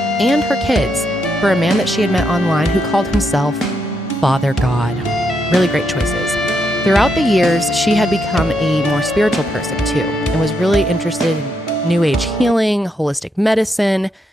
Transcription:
0.00 0.72 G1 medium
0.00 0.72 G2 medium
0.00 0.73 G2 medium
0.00 0.72 E3 medium
0.00 0.73 G3 medium
0.00 0.28 A#3 medium
0.00 0.73 A#3 loud
0.00 0.71 G4 medium
0.00 0.78 F5 loud
0.28 0.74 A#3 medium
0.28 ride medium
0.75 4.53 A1 medium
0.75 4.53 A2 medium
0.75 4.54 A2 medium
0.75 2.64 G3 medium
0.75 4.54 C#4 medium
0.75 1.26 C#5 loud
0.75 kick loud
0.75 ride medium
1.23 3.09 E3 medium
1.23 1.50 D5 medium
1.23 ride medium
1.48 1.74 C#5 medium
1.70 3.57 G3 medium
1.70 3.62 G4 medium
1.70 snare loud
1.70 ride medium
1.70 tambourine medium
2.18 3.12 C#4 medium
2.18 kick medium
2.18 ride medium
2.65 4.56 A3 medium
2.65 4.54 E4 medium
2.65 kick medium
2.65 ride medium
3.13 4.08 C#4 soft
3.13 kick loud
3.13 ride medium
3.61 4.55 G3 medium
3.61 snare loud
3.61 ride medium
3.61 tambourine medium
4.09 4.56 C#4 soft
4.09 ride medium
4.57 8.33 D1 medium
4.57 8.33 D2 medium
4.57 8.34 D2 medium
4.57 8.34 C3 medium
4.57 8.34 F4 medium
4.57 kick loud
4.57 ride medium
5.05 6.92 A2 medium
5.05 5.31 F5 medium
5.05 ride medium
5.30 5.55 E5 medium
5.53 7.39 D3 medium
5.53 6.00 D5 medium
5.53 snare loud
5.53 ride medium
5.53 tambourine medium
6.00 6.94 F3 soft
6.00 6.97 D5 loud
6.00 kick medium
6.00 ride medium
6.48 8.33 A3 medium
6.48 ride medium
6.95 7.89 F3 medium
6.95 7.21 E5 medium
6.95 kick loud
6.95 ride medium
7.19 8.39 F5 loud
7.42 8.34 D3 medium
7.42 snare loud
7.42 ride medium
7.42 tambourine medium
7.90 8.36 F3 medium
7.90 ride medium
8.37 12.10 A1 medium
8.37 12.10 A2 medium
8.37 12.11 E3 medium
8.37 12.11 D4 medium
8.37 8.86 C#5 loud
8.37 kick loud
8.37 ride medium
8.84 10.69 E3 medium
8.84 9.10 D5 medium
8.84 ride medium
9.09 9.34 C#5 medium
9.31 11.16 A3 medium
9.31 11.21 A4 medium
9.31 snare loud
9.31 ride medium
9.31 tambourine medium
9.79 10.71 D4 medium
9.79 kick medium
9.79 ride medium
10.26 12.10 E4 medium
10.26 kick medium
10.26 ride medium
10.72 11.65 D4 medium
10.72 11.17 E5 medium
10.72 kick loud
10.72 ride medium
11.20 12.11 A3 medium
11.20 11.64 D5 medium
11.20 snare loud
11.20 ride medium
11.20 tambourine medium
11.67 12.13 D4 soft
11.67 12.11 E5 medium
11.67 ride medium
12.13 12.52 A#1 medium
12.13 12.52 A#2 medium
12.13 12.52 F3 medium
12.13 12.52 A4 medium
12.13 kick loud
12.13 ride medium

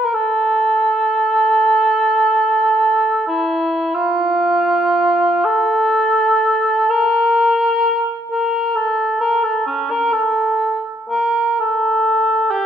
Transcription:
0.05 0.15 A#4 medium
0.14 3.27 A4 medium
3.27 3.96 E4 medium
3.95 5.46 F4 medium
5.45 6.91 A4 medium
6.90 8.14 A#4 medium
8.31 8.77 A#4 medium
8.76 9.20 A4 medium
9.21 9.45 A#4 medium
9.43 9.66 A4 medium
9.66 9.92 C#4 medium
9.90 10.14 A#4 medium
10.12 10.81 A4 medium
11.09 11.55 A#4 medium
11.60 12.52 A4 medium
12.50 12.65 G4 medium

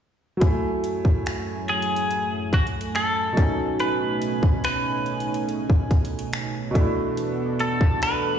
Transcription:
0.37 3.31 F#3 medium
0.37 3.33 E4 medium
0.41 3.34 F#2 medium
0.41 3.34 F#3 medium
0.41 6.71 A3 medium
0.41 3.34 E4 medium
0.41 3.34 G#5 medium
0.41 kick loud
0.41 closed hi-hat medium
0.46 3.35 A3 medium
0.84 closed hi-hat medium
1.05 kick medium
1.26 finger snap loud
1.26 closed hi-hat medium
1.68 2.49 G#4 medium
1.68 closed hi-hat soft
1.82 closed hi-hat medium
1.96 closed hi-hat medium
2.11 closed hi-hat medium
2.53 2.65 F#4 medium
2.53 kick medium
2.53 closed hi-hat soft
2.67 closed hi-hat medium
2.81 closed hi-hat medium
2.95 3.80 A4 medium
2.95 finger snap loud
2.95 closed hi-hat medium
3.33 6.69 B2 medium
3.33 6.70 F#3 medium
3.33 6.71 A3 medium
3.37 8.38 B2 medium
3.37 6.72 C#4 medium
3.37 6.72 D#4 medium
3.37 6.73 D#4 medium
3.37 6.72 G#5 loud
3.37 kick loud
3.37 closed hi-hat medium
3.42 6.74 G#5 medium
3.79 4.64 B4 loud
3.79 closed hi-hat medium
4.22 closed hi-hat medium
4.43 kick medium
4.64 5.45 B4 medium
4.64 finger snap loud
4.64 closed hi-hat medium
5.06 closed hi-hat soft
5.20 closed hi-hat medium
5.34 closed hi-hat medium
5.49 closed hi-hat medium
5.70 kick medium
5.91 kick medium
5.91 closed hi-hat soft
6.05 closed hi-hat medium
6.19 closed hi-hat medium
6.33 finger snap loud
6.33 closed hi-hat medium
6.71 8.38 B2 medium
6.71 8.38 E3 medium
6.71 8.38 A3 medium
6.71 8.38 F#4 medium
6.71 8.38 A4 medium
6.75 8.38 B3 medium
6.75 8.38 D4 medium
6.75 kick loud
6.75 closed hi-hat medium
6.80 8.38 E4 medium
7.17 closed hi-hat medium
7.60 7.99 A4 medium
7.60 closed hi-hat medium
7.81 kick medium
8.02 8.38 B4 medium
8.02 finger snap loud
8.02 closed hi-hat medium

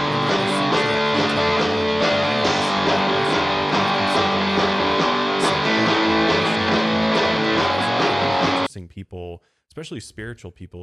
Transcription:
0.00 0.23 D2 loud
0.00 0.27 G2 loud
0.00 0.28 D3 loud
0.00 0.29 G3 loud
0.07 kick medium
0.07 tambourine soft
0.27 0.49 G2 medium
0.27 0.49 D3 medium
0.27 0.50 G3 loud
0.27 snare loud
0.27 open hi-hat medium
0.27 tambourine loud
0.31 0.67 C#2 medium
0.48 0.71 G2 medium
0.48 0.71 D3 loud
0.48 0.71 G3 loud
0.48 tambourine medium
0.72 1.09 D2 loud
0.72 1.13 D3 loud
0.72 1.14 A3 loud
0.72 1.14 D4 loud
0.72 kick loud
0.72 snare loud
0.72 open hi-hat medium
0.92 kick medium
0.92 tambourine medium
1.14 1.52 D2 medium
1.14 1.36 D3 medium
1.14 1.36 A3 medium
1.14 1.37 D4 medium
1.14 snare loud
1.14 open hi-hat medium
1.14 tambourine loud
1.36 1.56 D3 medium
1.36 1.56 A3 medium
1.36 1.58 D4 loud
1.36 tambourine medium
1.49 kick medium
1.57 1.96 F#2 medium
1.57 2.00 D3 loud
1.57 2.00 A3 loud
1.57 2.02 D4 loud
1.57 kick loud
1.57 snare loud
1.57 open hi-hat medium
1.57 tambourine medium
1.81 kick medium
1.81 tambourine soft
2.01 2.20 D2 medium
2.01 2.22 D3 medium
2.01 2.22 A3 medium
2.01 2.24 D4 medium
2.01 snare loud
2.01 open hi-hat medium
2.01 tambourine loud
2.23 2.41 G#1 medium
2.23 2.43 D3 medium
2.23 2.43 A3 medium
2.23 2.44 D4 loud
2.23 tambourine medium
2.43 2.72 G1 medium
2.43 2.85 G2 loud
2.43 2.69 D3 loud
2.43 kick loud
2.43 snare loud
2.43 crash loud
2.43 crash medium
2.47 2.66 G3 loud
2.66 2.87 D3 medium
2.66 2.90 G3 medium
2.86 3.14 G1 medium
2.86 3.28 G2 medium
2.86 3.10 D3 medium
2.86 snare loud
2.86 crash medium
2.90 3.06 G3 medium
3.08 3.30 D3 medium
3.08 3.32 G3 medium
3.08 kick medium
3.29 3.58 B1 medium
3.29 3.70 G2 loud
3.29 3.72 D3 loud
3.29 kick loud
3.29 snare loud
3.29 crash medium
3.33 3.75 G3 loud
3.71 4.01 B1 medium
3.71 4.13 G2 medium
3.71 3.98 D3 medium
3.71 snare loud
3.71 crash medium
3.76 3.93 G3 medium
3.95 4.17 G3 medium
3.99 4.16 D3 medium
4.14 4.43 G1 loud
4.14 4.56 G2 loud
4.14 4.39 D3 loud
4.14 4.35 G3 loud
4.14 kick loud
4.14 snare loud
4.14 crash medium
4.36 4.61 G3 medium
4.41 4.58 D3 medium
4.57 4.86 D2 loud
4.57 4.97 G2 medium
4.57 4.82 D3 medium
4.57 snare loud
4.57 crash medium
4.62 4.78 G3 medium
4.79 5.01 G3 medium
4.79 kick medium
4.83 5.00 D3 medium
4.99 5.29 B1 medium
4.99 5.41 G2 medium
4.99 5.43 D3 loud
4.99 5.45 G3 loud
4.99 kick loud
4.99 snare loud
4.99 crash medium
5.42 5.59 D2 medium
5.42 5.64 G2 medium
5.42 5.65 D3 medium
5.42 snare loud
5.42 crash medium
5.46 5.66 G3 medium
5.63 5.80 A1 medium
5.63 5.86 E3 medium
5.63 5.88 A3 loud
5.63 kick loud
5.63 crash loud
5.68 5.84 A2 medium
5.85 6.15 A1 loud
5.85 6.26 A2 medium
5.85 6.09 E3 loud
5.85 6.06 A3 loud
5.85 snare loud
5.85 crash medium
6.06 6.31 A3 medium
6.11 6.29 E3 medium
6.27 6.57 A1 medium
6.27 6.67 A2 medium
6.27 6.49 E3 medium
6.27 snare loud
6.27 crash medium
6.31 6.46 A3 medium
6.46 6.72 A3 medium
6.50 6.70 E3 medium
6.50 kick medium
6.68 7.00 C#2 medium
6.68 7.11 A2 loud
6.68 7.13 E3 loud
6.68 kick loud
6.68 snare loud
6.68 crash medium
6.73 7.15 A3 loud
7.12 7.43 F1 loud
7.12 7.56 A2 medium
7.12 7.37 E3 medium
7.12 snare loud
7.12 crash medium
7.16 7.33 A3 medium
7.34 7.56 A3 medium
7.38 7.58 E3 medium
7.55 7.86 F#1 medium
7.55 7.98 F#2 medium
7.55 7.80 C#3 loud
7.55 kick loud
7.55 snare loud
7.55 crash medium
7.60 7.76 F#3 loud
7.78 8.00 C#3 medium
7.78 8.02 F#3 medium
7.99 8.28 C#2 medium
7.99 8.39 F#2 medium
7.99 8.22 C#3 medium
7.99 snare loud
7.99 crash medium
8.03 8.18 F#3 medium
8.19 8.43 F#3 medium
8.19 kick medium
8.23 8.42 C#3 medium
8.40 8.66 A1 medium
8.40 8.66 F#2 medium
8.40 8.66 C#3 loud
8.40 8.66 F#3 loud
8.40 kick loud
8.40 snare loud
8.40 crash medium

